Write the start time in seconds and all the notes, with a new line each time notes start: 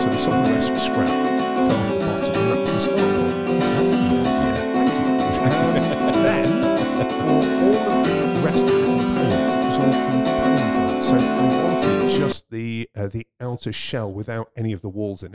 Already playing: F#4
0.00 A3 C4
0.11 D3 A3 C4 F#4
0.31 A3 C4 F#4
0.44 D3 A3 C4 F#4
0.62 A3 C4 F#4
0.75 D3 A3 C4 F#4
0.93 A3 C4 F#4
1.06 D3 A3 C4 F#4
1.24 A3 C4 F#4
1.37 D3 A3 C4 F#4
1.56 A3 C4 F#4
1.69 A2 E3 G3 C#4 G4
1.88 G3 C#4 G4
2.00 E3 G3 C#4 G4
2.21 G3 C#4 G4
2.33 A2 E3 G3 C#4 G4
2.52 G3 C#4 G4
2.65 E3 G3 C#4 G4
2.84 G3 C#4 G4
2.97 G2 D3 F3 G3 B3 G4
3.15 F3 G3 B3 G4
3.28 F3 G3 B3 G4
3.46 F3 G3 B3 G4
3.60 G2 D3 F3 G3 B3 G4
3.78 F3 G3 B3 G4
3.91 F3 G3 B3 G4
4.09 F3 G3 B3 G4
4.24 D3 A3 C4 F#4
4.42 A3 C4 F#4
4.55 D3 A3 C4 F#4
4.74 A3 C4 F#4
4.86 D3 A3 C4 F#4
5.05 A3 C4 F#4
5.18 D3 A3 C4 F#4
5.37 A3 C4 F#4
5.50 D3 A3 C4 F#4
5.69 A3 C4 F#4
5.82 D3 A3 C4 F#4
6.00 A3 C4 F#4
6.13 A2 E3 G3 C#4 E4
6.32 G3 C#4 E4
6.44 E3 G3 C#4 E4
6.63 G3 C#4 E4
6.77 D3 A3 C4 F#4
6.95 A3 C4 F#4
7.09 D3 A3 C4 F#4
7.27 A3 C4 F#4
7.41 D3 A3 C4 F#4
7.58 A3 C4 F#4
7.72 D3 A3 C4 F#4
7.90 A3 C4 F#4
8.03 G2 D3 F3 G3 B3 G4
8.22 F3 G3 B3 G4
8.35 F3 G3 B3 G4
8.54 F3 G3 B3 G4
8.67 G2 D3 F3 G3 B3 G4
8.85 F3 G3 B3 G4
8.98 F3 G3 B3 G4
9.16 F3 G3 B3 G4
9.30 D3 A3 C4 F#4
9.48 A3 C4 F#4
9.61 D3 A3 C4 F#4
9.80 A3 C4 F#4
9.92 D3 A3 C4 F#4
10.11 A3 C4 F#4
10.25 D3 A3 C4 F#4
10.43 A3 C4 F#4
10.56 D3 A3 C4 F#4
10.75 A3 C4 F#4
10.88 D3 A3 C4 F#4
11.06 A3 C4 F#4
11.19 D3 A3 C4 F#4
11.36 A3 C4 F#4
11.50 D3 A3 C4 F#4
11.68 A3 C4 F#4
11.82 G2 D3 F3 G3 B3 G4
12.00 F3 G3 B3 G4
12.13 F3 G3 B3 G4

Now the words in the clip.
So they sold the rest for scrap, cut off the bottom, and that was the start point. Oh, that's a neat idea. Thank you. Um, then, for all of the rest of the components, it was all componentized. So I wanted just the uh, the outer shell without any of the walls in